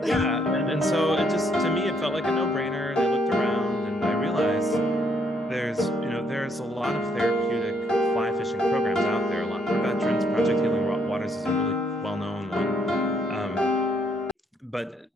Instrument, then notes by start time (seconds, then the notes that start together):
upright piano
Already playing: D3 D#3 G3 G#3 A#3 D#4 F4
0.09 D#3 C4
0.45 C3 G3 D#4
0.81 G3 D#4
1.09 G4
1.17 G#3 F4
1.53 C4 F4
2.24 C4 G4
2.96 A#3 G4
3.32 G#3 F4
4.01 A#2 F3 G#3 C4 F4
4.38 A#3 D#4
4.72 D3 A#3
5.79 D#3 G3 A#3
6.84 G#3 F4
7.19 A#3 F4
7.89 A#3 G4
8.59 G4
8.64 A#3
8.96 F4
9.00 G#3
9.67 D#3 G3 G#3 A#3 F4
10.02 G3 D#4
10.38 D3 A#3
11.45 D#3 C4
12.52 C3 G3 G#3 D#4 F4
12.88 F4
12.93 C4
13.57 G4
13.61 C4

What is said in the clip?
yeah. And, and so it just, to me, it felt like a no brainer. And I looked around and I realized there's, you know, there's a lot of therapeutic fly fishing programs out there, a lot for veterans. Project Healing Waters is a really well known one. Mm-hmm. Um, but,